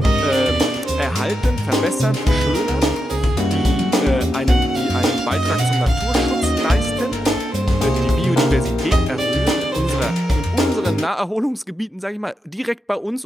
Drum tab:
CC |x---------------|----------------|----------------|----------------|
RD |-x-xxx-xxx-xxx-x|xx-xxx-xxx-xxx-x|xx-xxx-xxx-xxx-x|xx-xxx-xxx-xxx-x|
HH |--p-p-p-p-p-p-p-|p-p-p-p-p-p-p-p-|p-p-p-p-p-p-p-p-|p-p-p-p-p-p-p-p-|
SD |--o-oo------o--o|--o-o-----o-o---|----o--o----o--o|----o--o----o--o|
BD |o---------o-----|o------o--o--o--|o---------o-----|o------o--o--o--|

CC |----------------|
RD |xx-xxx-xxx-xxx-x|
HH |p-p-p-p-p-p-p-p-|
SD |----o--o--o-o---|
BD |o---------o-----|